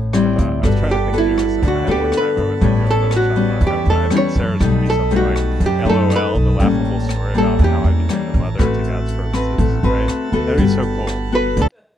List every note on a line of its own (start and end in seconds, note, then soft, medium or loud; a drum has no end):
0.00 0.34 A1 medium
0.00 0.60 A2 medium
0.00 0.11 G4 medium
0.13 0.59 G3 medium
0.13 0.59 C4 medium
0.13 0.60 E4 medium
0.13 cross-stick medium
0.13 closed hi-hat soft
0.38 0.62 D2 medium
0.38 kick medium
0.38 closed hi-hat soft
0.63 1.59 G1 medium
0.63 1.60 G3 medium
0.63 0.95 B3 medium
0.63 0.95 F#4 medium
0.63 2.60 A4 medium
0.63 0.96 A4 medium
0.63 2.60 F#5 medium
0.63 8.55 A5 medium
0.63 6.56 B5 medium
0.63 kick medium
0.63 cross-stick medium
0.63 closed hi-hat soft
0.89 1.14 G4 medium
0.89 closed hi-hat soft
1.13 1.62 B3 medium
1.13 1.63 F#4 medium
1.13 1.63 A4 medium
1.13 closed hi-hat soft
1.18 1.62 E4 medium
1.38 cross-stick medium
1.38 closed hi-hat soft
1.62 1.86 D2 medium
1.62 2.60 D3 medium
1.62 kick medium
1.62 closed hi-hat soft
1.68 1.89 F#4 medium
1.87 2.11 D2 medium
1.87 2.58 B3 medium
1.87 2.58 F#4 medium
1.87 2.58 A4 medium
1.87 closed hi-hat soft
1.91 2.14 G4 medium
2.12 cross-stick medium
2.12 closed hi-hat soft
2.17 2.39 B4 medium
2.37 2.60 G1 medium
2.37 closed hi-hat soft
2.61 3.57 A1 medium
2.61 3.59 A2 medium
2.61 3.32 G3 soft
2.61 3.32 B3 medium
2.61 3.33 C#4 medium
2.61 8.55 A4 medium
2.61 4.59 C#5 medium
2.61 kick medium
2.61 closed hi-hat soft
2.86 closed hi-hat soft
2.91 3.13 A4 medium
3.11 cross-stick medium
3.11 closed hi-hat soft
3.16 3.61 F#4 medium
3.36 4.07 G3 medium
3.36 4.07 B3 soft
3.36 4.08 C#4 medium
3.36 closed hi-hat soft
3.61 3.84 E2 medium
3.61 4.58 E3 medium
3.61 kick medium
3.61 closed hi-hat soft
3.67 3.88 G4 medium
3.85 4.10 E2 medium
3.85 closed hi-hat soft
3.90 4.12 A4 medium
4.10 4.43 G3 medium
4.10 4.43 B3 medium
4.10 4.43 C#4 medium
4.10 cross-stick medium
4.10 closed hi-hat soft
4.17 4.38 C#5 medium
4.36 4.59 F#2 medium
4.36 kick medium
4.36 closed hi-hat soft
4.60 5.56 B1 medium
4.60 5.58 B2 medium
4.60 4.93 G3 medium
4.60 4.93 A3 soft
4.60 4.93 D#4 medium
4.60 6.59 D#5 medium
4.60 kick medium
4.60 cross-stick medium
4.60 closed hi-hat soft
4.85 closed hi-hat soft
4.90 5.12 A4 medium
5.11 5.60 G3 medium
5.11 5.61 A3 medium
5.11 5.61 D#4 medium
5.11 closed hi-hat soft
5.16 5.60 F#4 medium
5.36 cross-stick medium
5.36 closed hi-hat soft
5.60 6.58 F#2 medium
5.60 5.84 F#2 medium
5.60 kick medium
5.60 closed hi-hat soft
5.66 5.88 G4 medium
5.85 6.08 F#2 medium
5.85 6.56 A3 medium
5.85 6.57 D#4 medium
5.85 closed hi-hat soft
5.89 6.12 A4 medium
6.10 cross-stick medium
6.10 closed hi-hat soft
6.16 6.29 B4 medium
6.35 6.58 B1 medium
6.35 closed hi-hat soft
6.60 7.55 A1 medium
6.60 7.57 A2 medium
6.60 7.10 G3 medium
6.60 7.10 A#3 medium
6.60 7.10 C#4 medium
6.60 8.58 C#5 medium
6.60 8.57 A#5 medium
6.60 kick medium
6.60 closed hi-hat soft
6.85 closed hi-hat soft
7.09 cross-stick medium
7.09 closed hi-hat soft
7.34 8.05 G3 medium
7.34 8.05 A#3 medium
7.34 8.06 C#4 medium
7.34 7.61 A4 medium
7.34 closed hi-hat soft
7.59 7.83 E2 medium
7.59 8.56 E3 medium
7.59 kick medium
7.59 closed hi-hat soft
7.64 7.86 G4 medium
7.84 8.07 E2 medium
7.84 closed hi-hat soft
8.09 8.41 G3 medium
8.09 8.42 A#3 medium
8.09 8.42 C#4 medium
8.09 cross-stick medium
8.09 closed hi-hat soft
8.34 8.57 A1 medium
8.34 kick medium
8.34 closed hi-hat soft
8.57 9.55 A1 medium
8.57 9.56 A3 medium
8.57 9.30 C4 soft
8.57 9.30 F#4 medium
8.57 10.55 A4 medium
8.57 9.30 B4 medium
8.57 10.55 E5 medium
8.57 11.68 F#5 medium
8.57 10.55 A5 medium
8.57 kick medium
8.57 cross-stick medium
8.57 closed hi-hat soft
8.84 closed hi-hat soft
9.08 closed hi-hat soft
9.33 9.79 C4 soft
9.33 9.80 F#4 medium
9.33 9.80 B4 medium
9.33 cross-stick medium
9.33 closed hi-hat soft
9.58 9.82 A1 medium
9.58 10.56 A3 medium
9.58 kick medium
9.58 closed hi-hat soft
9.83 10.06 A1 medium
9.83 10.29 C4 medium
9.83 10.29 F#4 medium
9.83 10.30 B4 medium
9.83 closed hi-hat soft
10.08 cross-stick medium
10.08 closed hi-hat soft
10.32 10.56 D2 medium
10.32 11.29 B3 medium
10.32 11.29 F#4 medium
10.32 11.29 A4 medium
10.32 closed hi-hat soft
10.57 11.53 G1 medium
10.57 11.55 G3 medium
10.57 11.68 A4 medium
10.57 11.68 A5 medium
10.57 11.68 B5 medium
10.57 kick medium
10.57 closed hi-hat soft
10.82 closed hi-hat soft
11.07 cross-stick medium
11.07 closed hi-hat soft
11.32 11.68 B3 medium
11.32 11.68 F#4 medium
11.32 11.68 A4 medium
11.32 11.58 B4 medium
11.32 closed hi-hat soft
11.57 11.68 D2 loud
11.57 11.68 D3 medium
11.57 kick medium
11.57 closed hi-hat soft
11.62 11.68 A4 medium